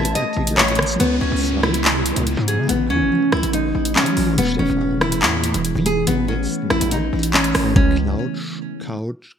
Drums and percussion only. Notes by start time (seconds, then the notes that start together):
0.05 closed hi-hat
0.15 closed hi-hat
0.47 closed hi-hat
0.58 clap
0.68 closed hi-hat
0.75 cross-stick, closed hi-hat
0.82 closed hi-hat
1.00 closed hi-hat
1.63 cross-stick
1.74 closed hi-hat
1.85 clap
2.06 closed hi-hat
2.16 closed hi-hat
2.27 closed hi-hat
2.48 closed hi-hat
2.69 closed hi-hat
3.32 cross-stick
3.43 closed hi-hat
3.53 closed hi-hat
3.85 closed hi-hat
3.96 clap
4.06 closed hi-hat
4.17 open hi-hat
4.38 closed hi-hat
5.01 cross-stick
5.12 closed hi-hat
5.22 clap
5.44 closed hi-hat
5.54 closed hi-hat
5.65 closed hi-hat
5.86 closed hi-hat
6.07 closed hi-hat
6.70 cross-stick
6.81 closed hi-hat
6.91 closed hi-hat
7.23 closed hi-hat
7.34 clap
7.44 closed hi-hat
7.55 cross-stick, open hi-hat
7.76 kick